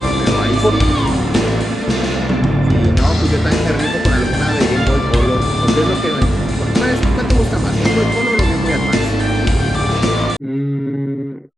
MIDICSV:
0, 0, Header, 1, 6, 480
1, 0, Start_track
1, 0, Key_signature, -1, "minor"
1, 0, Tempo, 541028
1, 720, Time_signature, 4, 2, 24, 8
1, 9198, End_track
2, 0, Start_track
2, 0, Title_t, "Lead electric guitar"
2, 0, Program_c, 0, 29
2, 11, Note_on_c, 0, 74, 99
2, 935, Note_off_c, 0, 74, 0
2, 3368, Note_on_c, 0, 81, 105
2, 3705, Note_off_c, 0, 81, 0
2, 3705, Note_on_c, 0, 79, 105
2, 3828, Note_off_c, 0, 79, 0
2, 3856, Note_on_c, 0, 79, 81
2, 3963, Note_off_c, 0, 79, 0
2, 3981, Note_on_c, 0, 81, 81
2, 4202, Note_off_c, 0, 81, 0
2, 4224, Note_on_c, 0, 77, 81
2, 4345, Note_off_c, 0, 77, 0
2, 4345, Note_on_c, 0, 74, 83
2, 4560, Note_off_c, 0, 74, 0
2, 4571, Note_on_c, 0, 74, 100
2, 5496, Note_off_c, 0, 74, 0
2, 6973, Note_on_c, 0, 84, 95
2, 7432, Note_off_c, 0, 84, 0
2, 7445, Note_on_c, 0, 81, 105
2, 7675, Note_off_c, 0, 81, 0
2, 7708, Note_on_c, 0, 84, 86
2, 7927, Note_off_c, 0, 84, 0
2, 7936, Note_on_c, 0, 81, 80
2, 8161, Note_off_c, 0, 81, 0
2, 8168, Note_on_c, 0, 79, 85
2, 8630, Note_off_c, 0, 79, 0
2, 8651, Note_on_c, 0, 74, 99
2, 9198, Note_off_c, 0, 74, 0
2, 9198, End_track
3, 0, Start_track
3, 0, Title_t, "Tonewheel organ"
3, 0, Program_c, 1, 16
3, 0, Note_on_c, 1, 62, 75
3, 0, Note_on_c, 1, 65, 76
3, 0, Note_on_c, 1, 69, 79
3, 0, Note_on_c, 1, 74, 73
3, 2593, Note_off_c, 1, 62, 0
3, 2594, Note_off_c, 1, 69, 0
3, 2595, Note_off_c, 1, 74, 0
3, 2596, Note_off_c, 1, 65, 0
3, 2610, Note_on_c, 1, 74, 69
3, 2617, Note_on_c, 1, 65, 64
3, 2623, Note_on_c, 1, 62, 71
3, 2623, Note_on_c, 1, 69, 72
3, 6430, Note_off_c, 1, 74, 0
3, 6433, Note_off_c, 1, 65, 0
3, 6436, Note_off_c, 1, 62, 0
3, 6436, Note_off_c, 1, 69, 0
3, 6483, Note_on_c, 1, 74, 72
3, 6489, Note_on_c, 1, 69, 73
3, 6497, Note_on_c, 1, 65, 79
3, 6500, Note_on_c, 1, 62, 74
3, 9198, Note_off_c, 1, 62, 0
3, 9198, Note_off_c, 1, 65, 0
3, 9198, Note_off_c, 1, 69, 0
3, 9198, Note_off_c, 1, 74, 0
3, 9198, End_track
4, 0, Start_track
4, 0, Title_t, "Picked electric bass"
4, 0, Program_c, 2, 34
4, 0, Note_on_c, 2, 36, 84
4, 206, Note_off_c, 2, 36, 0
4, 226, Note_on_c, 2, 32, 94
4, 678, Note_off_c, 2, 32, 0
4, 714, Note_on_c, 2, 26, 87
4, 939, Note_off_c, 2, 26, 0
4, 953, Note_on_c, 2, 26, 91
4, 1179, Note_off_c, 2, 26, 0
4, 1194, Note_on_c, 2, 33, 95
4, 1419, Note_off_c, 2, 33, 0
4, 1666, Note_on_c, 2, 36, 84
4, 2117, Note_off_c, 2, 36, 0
4, 2148, Note_on_c, 2, 32, 92
4, 2598, Note_off_c, 2, 32, 0
4, 2640, Note_on_c, 2, 26, 81
4, 2862, Note_off_c, 2, 26, 0
4, 2873, Note_on_c, 2, 26, 76
4, 3098, Note_off_c, 2, 26, 0
4, 3113, Note_on_c, 2, 33, 92
4, 3338, Note_off_c, 2, 33, 0
4, 3593, Note_on_c, 2, 31, 79
4, 3816, Note_off_c, 2, 31, 0
4, 3821, Note_on_c, 2, 26, 63
4, 4052, Note_off_c, 2, 26, 0
4, 4060, Note_on_c, 2, 26, 91
4, 4291, Note_off_c, 2, 26, 0
4, 4317, Note_on_c, 2, 36, 83
4, 4541, Note_off_c, 2, 36, 0
4, 4559, Note_on_c, 2, 26, 82
4, 4781, Note_off_c, 2, 26, 0
4, 4793, Note_on_c, 2, 26, 82
4, 5018, Note_off_c, 2, 26, 0
4, 5035, Note_on_c, 2, 33, 88
4, 5260, Note_off_c, 2, 33, 0
4, 5514, Note_on_c, 2, 31, 84
4, 5739, Note_off_c, 2, 31, 0
4, 5758, Note_on_c, 2, 26, 68
4, 5982, Note_off_c, 2, 26, 0
4, 5997, Note_on_c, 2, 26, 96
4, 6221, Note_off_c, 2, 26, 0
4, 6237, Note_on_c, 2, 36, 89
4, 6461, Note_off_c, 2, 36, 0
4, 6480, Note_on_c, 2, 26, 88
4, 6703, Note_off_c, 2, 26, 0
4, 6715, Note_on_c, 2, 26, 90
4, 6940, Note_off_c, 2, 26, 0
4, 6960, Note_on_c, 2, 33, 88
4, 7183, Note_off_c, 2, 33, 0
4, 7441, Note_on_c, 2, 36, 90
4, 7887, Note_off_c, 2, 36, 0
4, 7928, Note_on_c, 2, 32, 93
4, 8371, Note_off_c, 2, 32, 0
4, 8405, Note_on_c, 2, 26, 74
4, 8626, Note_off_c, 2, 26, 0
4, 8645, Note_on_c, 2, 26, 82
4, 8866, Note_off_c, 2, 26, 0
4, 8878, Note_on_c, 2, 33, 87
4, 9102, Note_off_c, 2, 33, 0
4, 9198, End_track
5, 0, Start_track
5, 0, Title_t, "Muted picked electric bass strokes"
5, 1434, Note_on_c, 9, 29, 41
5, 1522, Note_off_c, 9, 29, 0
5, 3354, Note_on_c, 9, 29, 36
5, 3442, Note_off_c, 9, 29, 0
5, 5274, Note_on_c, 9, 29, 40
5, 5363, Note_off_c, 9, 29, 0
5, 7203, Note_on_c, 9, 29, 38
5, 7292, Note_off_c, 9, 29, 0
5, 9121, Note_on_c, 9, 29, 41
5, 9198, Note_off_c, 9, 29, 0
5, 9198, End_track
6, 0, Start_track
6, 0, Title_t, "Drums"
6, 0, Note_on_c, 9, 46, 51
6, 85, Note_off_c, 9, 46, 0
6, 234, Note_on_c, 9, 46, 78
6, 241, Note_on_c, 9, 38, 99
6, 323, Note_off_c, 9, 46, 0
6, 330, Note_off_c, 9, 38, 0
6, 473, Note_on_c, 9, 46, 52
6, 562, Note_off_c, 9, 46, 0
6, 713, Note_on_c, 9, 46, 77
6, 714, Note_on_c, 9, 36, 95
6, 802, Note_off_c, 9, 36, 0
6, 802, Note_off_c, 9, 46, 0
6, 952, Note_on_c, 9, 46, 56
6, 1041, Note_off_c, 9, 46, 0
6, 1189, Note_on_c, 9, 46, 77
6, 1196, Note_on_c, 9, 38, 109
6, 1278, Note_off_c, 9, 46, 0
6, 1285, Note_off_c, 9, 38, 0
6, 1423, Note_on_c, 9, 46, 58
6, 1512, Note_off_c, 9, 46, 0
6, 1676, Note_on_c, 9, 38, 65
6, 1764, Note_off_c, 9, 38, 0
6, 1797, Note_on_c, 9, 38, 59
6, 1886, Note_off_c, 9, 38, 0
6, 2035, Note_on_c, 9, 48, 64
6, 2124, Note_off_c, 9, 48, 0
6, 2163, Note_on_c, 9, 47, 85
6, 2251, Note_off_c, 9, 47, 0
6, 2398, Note_on_c, 9, 43, 91
6, 2487, Note_off_c, 9, 43, 0
6, 2524, Note_on_c, 9, 43, 87
6, 2613, Note_off_c, 9, 43, 0
6, 2637, Note_on_c, 9, 36, 95
6, 2644, Note_on_c, 9, 49, 112
6, 2726, Note_off_c, 9, 36, 0
6, 2733, Note_off_c, 9, 49, 0
6, 2884, Note_on_c, 9, 46, 55
6, 2973, Note_off_c, 9, 46, 0
6, 3116, Note_on_c, 9, 46, 74
6, 3123, Note_on_c, 9, 38, 102
6, 3205, Note_off_c, 9, 46, 0
6, 3212, Note_off_c, 9, 38, 0
6, 3363, Note_on_c, 9, 46, 61
6, 3451, Note_off_c, 9, 46, 0
6, 3594, Note_on_c, 9, 36, 92
6, 3601, Note_on_c, 9, 46, 75
6, 3683, Note_off_c, 9, 36, 0
6, 3690, Note_off_c, 9, 46, 0
6, 3845, Note_on_c, 9, 46, 52
6, 3933, Note_off_c, 9, 46, 0
6, 4082, Note_on_c, 9, 46, 75
6, 4089, Note_on_c, 9, 38, 100
6, 4171, Note_off_c, 9, 46, 0
6, 4178, Note_off_c, 9, 38, 0
6, 4318, Note_on_c, 9, 36, 89
6, 4324, Note_on_c, 9, 46, 50
6, 4407, Note_off_c, 9, 36, 0
6, 4412, Note_off_c, 9, 46, 0
6, 4558, Note_on_c, 9, 36, 107
6, 4562, Note_on_c, 9, 46, 69
6, 4646, Note_off_c, 9, 36, 0
6, 4650, Note_off_c, 9, 46, 0
6, 4804, Note_on_c, 9, 46, 58
6, 4893, Note_off_c, 9, 46, 0
6, 5035, Note_on_c, 9, 46, 72
6, 5042, Note_on_c, 9, 38, 110
6, 5124, Note_off_c, 9, 46, 0
6, 5131, Note_off_c, 9, 38, 0
6, 5276, Note_on_c, 9, 46, 51
6, 5365, Note_off_c, 9, 46, 0
6, 5514, Note_on_c, 9, 46, 69
6, 5517, Note_on_c, 9, 36, 92
6, 5603, Note_off_c, 9, 46, 0
6, 5606, Note_off_c, 9, 36, 0
6, 5755, Note_on_c, 9, 46, 45
6, 5844, Note_off_c, 9, 46, 0
6, 5987, Note_on_c, 9, 46, 76
6, 5994, Note_on_c, 9, 38, 102
6, 6076, Note_off_c, 9, 46, 0
6, 6083, Note_off_c, 9, 38, 0
6, 6235, Note_on_c, 9, 46, 45
6, 6238, Note_on_c, 9, 36, 100
6, 6324, Note_off_c, 9, 46, 0
6, 6327, Note_off_c, 9, 36, 0
6, 6478, Note_on_c, 9, 46, 73
6, 6480, Note_on_c, 9, 36, 106
6, 6567, Note_off_c, 9, 46, 0
6, 6568, Note_off_c, 9, 36, 0
6, 6718, Note_on_c, 9, 46, 58
6, 6807, Note_off_c, 9, 46, 0
6, 6848, Note_on_c, 9, 38, 30
6, 6937, Note_off_c, 9, 38, 0
6, 6962, Note_on_c, 9, 46, 75
6, 6969, Note_on_c, 9, 38, 111
6, 7050, Note_off_c, 9, 46, 0
6, 7057, Note_off_c, 9, 38, 0
6, 7203, Note_on_c, 9, 46, 58
6, 7292, Note_off_c, 9, 46, 0
6, 7445, Note_on_c, 9, 36, 102
6, 7448, Note_on_c, 9, 46, 78
6, 7533, Note_off_c, 9, 36, 0
6, 7536, Note_off_c, 9, 46, 0
6, 7683, Note_on_c, 9, 46, 50
6, 7772, Note_off_c, 9, 46, 0
6, 7918, Note_on_c, 9, 46, 81
6, 7925, Note_on_c, 9, 38, 108
6, 8007, Note_off_c, 9, 46, 0
6, 8014, Note_off_c, 9, 38, 0
6, 8160, Note_on_c, 9, 46, 51
6, 8248, Note_off_c, 9, 46, 0
6, 8403, Note_on_c, 9, 46, 80
6, 8404, Note_on_c, 9, 36, 99
6, 8492, Note_off_c, 9, 46, 0
6, 8493, Note_off_c, 9, 36, 0
6, 8645, Note_on_c, 9, 46, 56
6, 8734, Note_off_c, 9, 46, 0
6, 8777, Note_on_c, 9, 38, 31
6, 8865, Note_off_c, 9, 38, 0
6, 8893, Note_on_c, 9, 46, 78
6, 8900, Note_on_c, 9, 38, 113
6, 8982, Note_off_c, 9, 46, 0
6, 8989, Note_off_c, 9, 38, 0
6, 9135, Note_on_c, 9, 46, 55
6, 9198, Note_off_c, 9, 46, 0
6, 9198, End_track
0, 0, End_of_file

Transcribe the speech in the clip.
pero ahí sí. Sí, no, pues yo también me rifo con alguna de Game Boy Color. ¿O qué es lo que me... cu- ¿Cuál, es- cuál te gusta más? ¿Game Boy Color o Game Boy Advance? Mm,